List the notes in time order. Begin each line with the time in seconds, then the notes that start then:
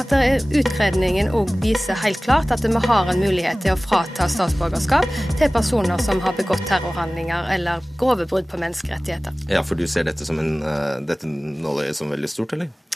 0.11 D2, kick, shaker
0.26 mid tom
0.39 shaker
0.53 shaker
0.66 cross-stick, mid tom, shaker
0.93 kick, shaker
1.07 mid tom, shaker
1.20 D2, shaker
1.47 F#2, mid tom, shaker
1.62 kick, shaker
1.75 cross-stick, shaker
1.89 cross-stick, mid tom
2.02 shaker
2.17 shaker
2.29 D2, kick, mid tom, shaker
2.57 shaker
2.71 mid tom, shaker
2.84 cross-stick, shaker
3.11 mid tom, shaker
3.26 shaker
3.39 shaker
3.53 mid tom
3.66 D2, kick, shaker
3.80 shaker
3.93 cross-stick, mid tom, shaker
4.20 D2, shaker
4.35 mid tom, shaker
4.48 D2, kick, shaker
4.75 mid tom, shaker
4.89 kick, shaker
5.02 cross-stick, shaker
5.17 mid tom
5.29 kick, shaker
5.45 shaker
5.57 D2, mid tom, shaker
5.84 F#2, cross-stick, shaker
5.98 kick, cross-stick, mid tom, shaker
6.12 cross-stick, shaker
6.26 cross-stick
6.39 mid tom, shaker
6.53 G2, cross-stick, shaker
6.65 D2, shaker
6.94 shaker
7.08 shaker
7.21 shaker
7.48 shaker
7.63 shaker
7.75 shaker
8.03 shaker
8.17 shaker
8.30 shaker
8.57 shaker
8.72 shaker
8.84 D2, shaker
9.12 shaker
9.27 shaker
9.39 shaker
9.66 shaker
9.81 shaker
9.93 shaker
10.21 shaker
10.35 shaker
10.48 shaker
10.75 shaker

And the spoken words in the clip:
at utredningen òg viser helt klart at vi har en mulighet til å frata statsborgerskap til personer som har begått terrorhandlinger eller grove brudd på menneskerettigheter. Ja, for du ser dette som en, eh, dette nåløyet som veldig stort, eller?